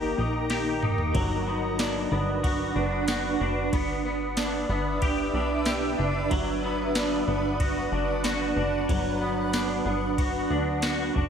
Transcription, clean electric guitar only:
Already playing: A#3 D#4 G4
0.18 D#4
0.50 G4
0.83 D#4
1.14 F#3
1.47 B3
1.79 D4
2.11 B3
2.44 F#4
2.76 D4
3.08 F#4
3.41 D4
3.73 B3
4.05 B3
4.37 D4
4.70 B3
5.02 G4
5.35 D4
5.67 G4
5.99 D4
6.31 F#3
6.63 B3
6.96 D4
7.28 B3
7.60 F#4
7.92 D4
8.24 F#4
8.57 D4
8.89 F#3
9.21 B3
9.53 D4
9.86 B3
10.18 F#4
10.51 D4
10.83 F#4
11.14 D4

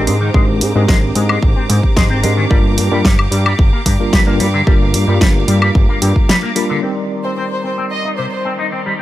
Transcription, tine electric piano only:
Already playing: G#3 C4 D4 G4 A#4
0.34 G#3 C4 D4 G4 A#4
0.74 G#3 C4 D4 G4 A#4
2.23 G#3 C4 D4 G4 A#4
2.50 G3 A#3 D4 F4 A#4
2.91 G3 A#3 D4 F4 A#4
4.00 G3 A#3 D4 F4 A#4
4.27 G3 A#3 D4 F4 A#4
4.67 G3 A#3 D4 F4 A#4
5.07 G3 A#3 D4 F4 A#4
6.55 G3 A#3 D4 F4 A#4
6.82 G3 C4 D#4 A#4 D5

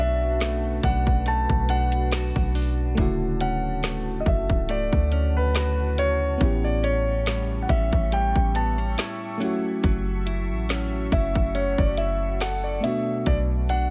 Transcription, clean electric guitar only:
Already playing: B2 D4
0.41 A3
0.84 D4
1.26 A3
1.69 D4
2.12 F#4
2.55 D4
2.98 D3
3.41 C#4
3.84 A3
4.69 A3
5.12 C#4
5.55 F#4
5.98 C#4
6.41 A2
6.83 C#4
7.26 G3
7.69 C#4
8.12 G3
8.55 B3
8.78 C#4
8.98 E4
9.40 F#3
9.83 F#3
10.26 E4
10.69 C#4
11.12 E4
11.55 C#4
11.98 E4
12.41 A4
12.84 B2
13.27 B2
13.70 D4

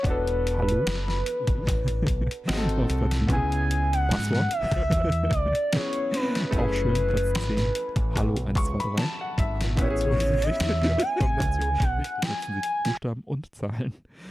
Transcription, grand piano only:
0.03 B3 D4
0.07 F#4 A4
2.48 C4 D#4 F#4 G#4
2.58 A4
3.27 C#3 B3
3.32 E4 G#4
5.72 B3 C#4 E4 G#4
6.51 A3 C#4
6.56 E4 G#4
8.58 C#6
8.80 B5
8.99 A5
9.21 F#5
9.39 E5
9.76 B3 C#4
9.81 E4 G4
9.90 G#4

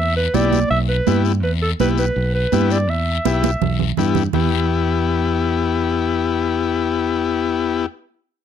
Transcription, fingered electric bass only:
Already playing: E2
0.34 B1
0.71 B1
1.07 G2
1.43 E2
1.80 B1
2.16 B1
2.52 G2
2.89 E2
3.25 B1
3.61 B1
3.98 G2
4.34 E2

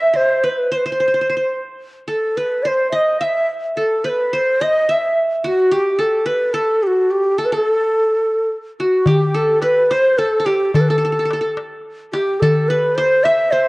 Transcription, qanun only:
Already playing: C5 E5
0.13 C5
0.43 B4
0.72 C5
0.86 C5
0.92 C5
1.00 C5
1.08 C5
1.14 C5
1.21 C5
1.30 C5
1.37 C5
2.08 A4
2.37 B4
2.65 C5
2.92 D#5
3.21 E5
3.77 A4
4.04 B4
4.33 C5
4.61 D#5
4.89 E5
5.44 F#4
5.71 G4
5.99 A4
6.26 B4
6.54 A4
7.38 A4
7.52 A4
8.80 F#4
9.07 G4
9.35 A4
9.62 B4
9.91 C5
10.18 A4
10.40 A4
10.46 G4
10.75 A4
10.90 A4
10.98 A4
11.05 A4
11.12 A4
11.19 A4
11.25 A4
11.33 A4
11.41 A4
12.13 G4
12.43 A4
12.70 B4
12.98 C5
13.25 E5
13.52 C5

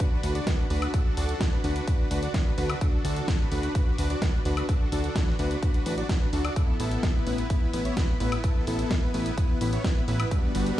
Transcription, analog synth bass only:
0.23 D2
0.70 D2
1.17 D2
1.64 D2
2.11 D2
2.58 D2
3.05 D2
3.52 D2
3.99 D2
4.45 D2
4.92 D2
5.39 D2
5.86 A1
6.33 D2
6.80 A1
7.27 A1
7.73 A1
8.20 A1
8.67 A1
9.14 A1
9.61 A1
10.08 A1
10.55 G1

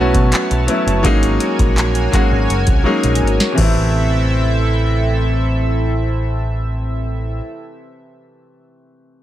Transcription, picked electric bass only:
Already playing: B1
0.14 B2
0.33 muted picked electric bass stroke
0.51 B1
0.87 F#1
1.05 G#1
1.59 A#1
2.31 G#1
2.50 F#1
2.68 C2
3.04 A#1
3.22 G#1
3.58 A1

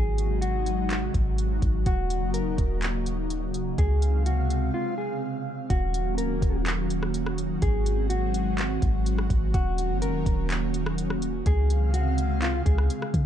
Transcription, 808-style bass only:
Already playing: G#1
1.14 G#1
1.62 G#1
1.86 D#1
2.22 F#1
2.40 D#1
2.58 D#1
3.78 C#2
5.70 D#1
6.18 C#1
6.30 D#1
6.42 D#1
7.62 G#1
8.82 G#1
9.30 G#1
9.90 F#1
10.08 D#1
10.26 D#1
11.46 C#2
12.66 C#2
13.14 C#3

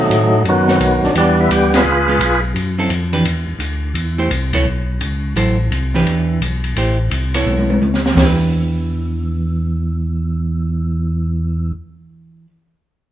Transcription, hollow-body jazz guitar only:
Already playing: D#3 A3 C4
0.68 D#3 A3 C4
1.15 E3 B3 D4 G4
2.08 G#3 B3 F4
2.78 F#3 C4 E4 A4
3.13 E3 D4 G4 B4
4.18 A3 E4 G4 C5
4.54 B3 E4 A4 C#5
5.36 F#3 E4 A4 C5
5.95 E3 D4 G4 B4
6.77 A3 E4 G4 C5
7.34 B3 E4 A4 C#5
8.14 E3
8.18 D4 G4
8.25 B4

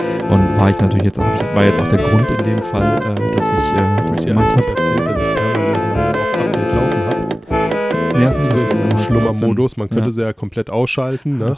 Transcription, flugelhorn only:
0.01 B4
0.22 A4
1.19 A4
1.40 B4
1.60 C5
1.80 D5
1.94 E5
2.02 D5
2.23 C5
2.42 B4
2.62 A4
2.80 F4
3.00 C5
3.18 B4
3.40 A4
4.38 A4
4.57 B4
4.75 C5
4.98 D5
5.06 E5
5.16 D5
5.36 C5
5.56 B4
5.74 A4
5.95 F4
6.13 C5
6.35 B4
6.46 B4
6.53 A4
7.51 A4
7.69 B4
7.92 C5
8.13 D5
8.26 E5
8.35 D5
8.54 C5
8.74 B4
8.92 A4
9.11 D5

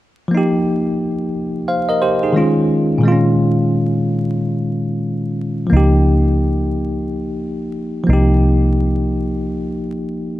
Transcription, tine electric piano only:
0.28 F3 A#3
0.35 D#4 G4
1.68 C5 F5
1.89 A#4 D#5
2.02 G4 C5
2.23 D#4 G#4
2.33 D#3 G#3 C#4
2.38 F4
2.98 A#2 D#3
3.03 G#3 C4
3.08 F4
3.12 C#4
5.67 F3 A#3
5.73 D#4 G4
8.04 F3 A#3
8.10 D#4 G4

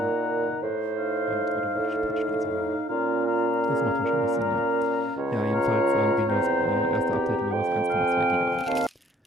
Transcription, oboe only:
Already playing: F#5
0.98 F5
2.12 F5
2.89 F5
3.27 F5
4.40 F5
5.53 F5
6.29 G5
6.67 G5
7.89 F5
8.65 F5

